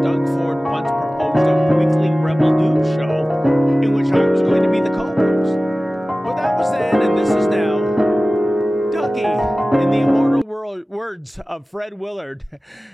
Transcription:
Already playing: C#3 C#4 D#4 F4 A#4 C5 D5 D#5
0.65 G#5 C#6
0.85 F5 A#5
1.20 D#5 G#5
1.34 D#3 D#4 F4 F#4 C#5
1.69 D#3 D#4 F4 F#4 C5
2.39 D#3 D#4 F4 F#4 C#5
2.75 G#4 C#5
3.09 A#4 D#5
3.30 C5 F5
3.44 C#3 C#4 D#4 F4 B4
4.13 F#3 C#4 D#4 G#4 A#4
4.48 F#3 C#4 D#4 G#4 C#5
5.17 F#3 C#4 D#4 G#4 A#4
6.09 F#5 C6
6.25 F5 A#5
6.44 D#5 G#5
6.59 C5 F5
6.79 A#4 D#5
6.92 G#3 D#4 F4 F#4 A#4 C5
7.28 G#3 D#4 F4 F#4 A#4 D#5
7.97 G#3 D#4 F4 F#4 A#4 D#5
9.03 C5 F#5
9.24 D#5 G#5
9.39 F5 A#5
9.58 F#5 C6
9.72 C#3 C#4 D#4 F4 C5
10.07 C#3 C#4 D#4 F4 C5

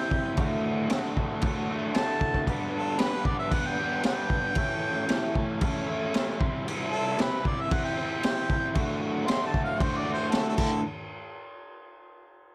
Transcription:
Already playing: C4 E4 G4 C5 G5
0.11 kick
0.35 D2 A2 D3 A3 F#4, kick, crash
0.89 D2 A2 D3 A3 F#4, snare, crash
1.15 A3 F#4, kick
1.19 D3
1.42 A2 D3 A3, kick, crash
1.46 F#4
1.69 D3 A3 F#4
1.94 A2 D3 A3 F#4 A5, snare, crash
2.21 kick
2.34 kick
2.46 G2 D3 G3 B3 D4 G4, kick, crash
2.75 A4
2.97 G2 D3 G3 B3 D4 G4 B4, snare, crash
3.24 G3 B3 D4 G4 D5, kick
3.39 E5
3.50 G3 B3 D4 G4 F#5, kick, crash
3.67 G5
3.77 G3 B3 D4 G4
4.03 G3 B3 D4 G4 G5, snare, crash
4.30 kick
4.55 A2 E3 A3 C#4 E4 A4, kick, crash
5.08 A2 E3 A3 C#4 E4 A4, snare, crash
5.35 A3 C#4 E4 A4, kick
5.60 A3 C#4 E4 A4, kick, crash
5.86 A3 C#4 E4 A4
6.14 A3 C#4 E4 A4, snare, crash
6.39 C3 G3 C4 E4 G4 C5, kick
6.66 C3 G3 C4 E4 G4 C5, crash
6.92 A4
7.17 C3 G3 C4 E4 G4 C5, snare, crash
7.22 B4
7.43 C4 E4 G4 C5, kick
7.48 D5
7.61 E5
7.69 C4 E4 G4 C5, kick, crash
7.73 F#5
7.85 G5
7.96 C4 E4 G4 C5
8.22 C4 E4 G4 G5, snare, crash
8.26 C5
8.50 kick
8.74 D2 A2 D3 A3, kick, crash
8.78 F#4
9.26 D2 A2 D3 A3 F#4 C6, snare, crash
9.46 A5
9.53 D3 A3 F#4, kick
9.64 F5
9.79 A2 D3 A3 F#4 C5, kick, crash
9.98 D5
10.04 D3 A3 F#4
10.14 C5
10.31 A2 D3 A3 F#4 A4, snare, crash
10.49 A4
10.56 D2 A2 D3 A4, kick, crash

